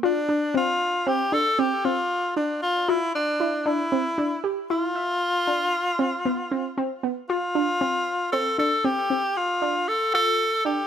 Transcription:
X:1
M:7/4
L:1/8
Q:1/4=116
K:Dm
V:1 name="Tenor saxophone"
D2 F2 G A G F2 D F E D2 | E3 z F8 z2 | F4 A A G2 F2 A A2 G |]
V:2 name="Synth arpeggio sound"
F D C2 C D C C2 D2 F2 E | D C D G E e2 D2 C =B, C C B, | F D C2 C D C C2 D2 F2 D |]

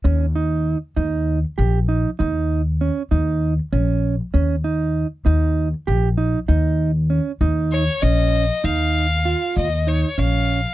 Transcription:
X:1
M:7/8
L:1/8
Q:1/4=98
K:Ebmix
V:1 name="Violin"
z6 z | z6 z | z6 z | z4 d e2 |
f3 e d f2 |]
V:2 name="Clean electric guitar"
D E2 E2 G E | E2 D E2 D2 | D E2 E2 G E | E2 D E2 D2 |
E2 F2 E D2 |]
V:3 name="Upright bass" clef=bass
E,,3 E,,2 B,,,2 | E,,3 E,,2 B,,,2 | E,,3 E,,2 B,,,2 | E,,3 E,,2 B,,,2 |
E,,3 E,,2 B,,,2 |]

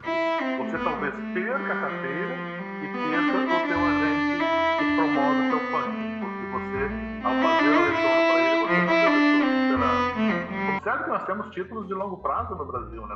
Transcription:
X:1
M:3/4
L:1/16
Q:1/4=84
K:Gmix
V:1 name="Cello"
E2 C A, B, G, A,2 G,2 F,2- | F,2 G,2 B, D C E D4 | E2 D2 C2 B,2 A,2 G,2- | G,2 A,2 C E D F E4 |
[K:Ddor] F, E D2 C2 B,2 A, F, G,2 |]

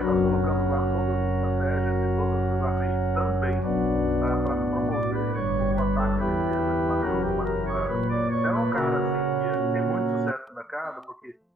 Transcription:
X:1
M:4/4
L:1/16
Q:1/4=71
K:F#phr
V:1 name="Pipe organ"
^A12- A2 z2 | [B,DF]6 d B c2 B A [EGB]4 | [CF^A] G A c B d c B [CFA]8 |]
V:2 name="Pipe organ" clef=bass
[F,,,F,,F,CF]16 | [B,,,B,,]4 A,,4 [G,,,G,,]4 E,,4 | [F,,,F,,]4 ^A,,4 C,4 A,,4 |]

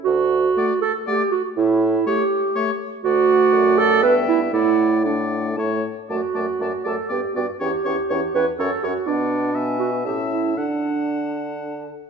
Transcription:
X:1
M:3/4
L:1/8
Q:1/4=120
K:D
V:1 name="Flute"
z2 f2 f2 | z2 e2 e2 | f4 g2 | f2 f2 a z |
a a a a g g | g g g g f f | f2 ^g2 a2 | a4- a z |]
V:2 name="Oboe"
z2 d2 d2 | z2 c2 c2 | d4 e2 | d2 d2 c z |
d d d d d d | c c c c c c | d2 e2 e2 | f4- f z |]
V:3 name="Clarinet"
F3 A G F | E2 G3 z | F3 A B E | E2 D2 z2 |
F3 A G F | G3 B A F | D3 F G E | D4 z2 |]
V:4 name="French horn"
z2 A,2 A,2 | z2 A,2 A,2 | A,4 B,2 | A,2 A,2 A, z |
A, A, A, A, B, B, | C C C C C C | B,2 B,2 C2 | D4- D z |]
V:5 name="Bassoon" clef=bass
D,,2 z4 | A,,2 z4 | D,,2 F,,2 G,,2 | A,,4 A,, z |
F,, F,, F,, F,, G,, G,, | E,, E,, E,, E,, F,, F,, | B,,4 A,,2 | D,4- D, z |]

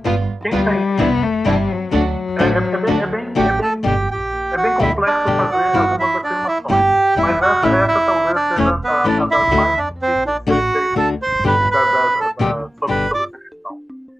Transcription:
X:1
M:4/4
L:1/16
Q:1/4=126
K:G
V:1 name="Bandoneon"
z16 | z12 [Gg]2 [Aa]2 | [Gg]2 [Gg]4 [Ff]2 [Ee]2 [Dd]4 [Ff]2- | [Ff]2 [Ee]2 [Dd]2 [Ee]2 [Gg]4 [Ee]2 [Ff]2 |
[Ee]2 [Ee]4 [Dd]2 [^C^c]2 [B,B]2 [Dd]2 [Ee]2- | [Ee]2 [Dd]2 [Cc]2 [Dd]2 [Ff]4 [Aa]2 [cc']2 | [Bb]2 [Bb]4 [Aa]2 z4 [Bb]2 [dd']2 |]
V:2 name="String section"
[G,B,=F]2 z2 [G,B,F]2 z2 [CDE]2 z2 [CDE]2 z2 | [A,DF]2 z2 [A,DF]2 z2 [A,DF]2 z2 [A,DF]2 z2 | z16 | z16 |
z16 | z16 | z16 |]
V:3 name="Nylon-string guitar"
[G,B,=F]2 z2 [G,B,F]2 z2 [C,E,G,DE]2 z2 [C,E,G,DE]2 z2 | [D,A,DF]2 z2 [D,A,DF]2 z2 [D,A,DF]2 z2 [D,A,DF]2 z2 | [B,,D,G,B,G]2 z6 [B,,D,G,B,G]2 z2 [B,,D,G,B,G]2 z2 | [G,B,E]2 z6 [G,B,E]2 z2 [G,B,E]2 z2 |
[E,A,^CE]2 z6 [E,A,CE]2 z2 [E,A,CE]2 z2 | [D,A,DF]2 z6 [D,A,DF]2 z2 [D,A,DF]2 z2 | [B,,D,G,B,G]2 z6 [B,,D,G,B,G]2 z2 [B,,D,G,B,G]2 z2 |]
V:4 name="Cello" clef=bass
z4 G,4 B,2 A,2 G,2 F,2 | F,12 z4 | z16 | z16 |
z16 | z16 | z16 |]
V:5 name="Upright bass" clef=bass
G,,,3/2 z2 z/2 D,,3/2 z2 z/2 C,,3/2 z2 z/2 G,,,3/2 z2 z/2 | D,,3/2 z2 z/2 A,,,3/2 z2 z/2 D,,3/2 z2 z/2 A,,,3/2 z2 z/2 | G,,,3/2 z6 z/2 D,,3/2 z2 z/2 G,,,3/2 z2 z/2 | G,,,3/2 z6 z/2 G,,,3/2 z2 z/2 G,,,3/2 z2 z/2 |
A,,,3/2 z6 z/2 E,,,3/2 z2 z/2 A,,,3/2 z B,,,/2 C,,/2 ^C,,/2 | D,,3/2 z6 z/2 A,,,3/2 z2 z/2 D,,3/2 z E,,,/2 =F,,,/2 ^F,,,/2 | G,,,3/2 z6 z/2 D,,3/2 z2 z/2 G,,,3/2 z2 z/2 |]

